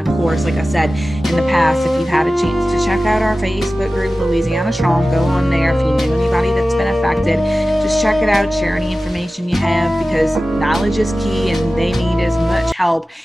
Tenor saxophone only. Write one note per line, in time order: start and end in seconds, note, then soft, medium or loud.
1.32 2.05 C4 medium
2.12 3.60 F4 medium
4.88 5.28 D#4 medium
5.27 5.68 C#4 medium
5.67 6.06 C4 medium
6.05 7.25 A#3 medium
7.24 9.20 D#4 medium
9.62 10.04 E4 medium
10.02 10.42 D#4 medium
10.40 10.82 C#4 medium
10.80 12.02 A#3 medium
12.01 12.72 E4 medium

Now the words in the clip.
of course, like I said in the past, if you've had a chance to check out our Facebook group, Louisiana Strong, go on there. If you know anybody that's been affected, just check it out, share any information you have because knowledge is key, and they need as much help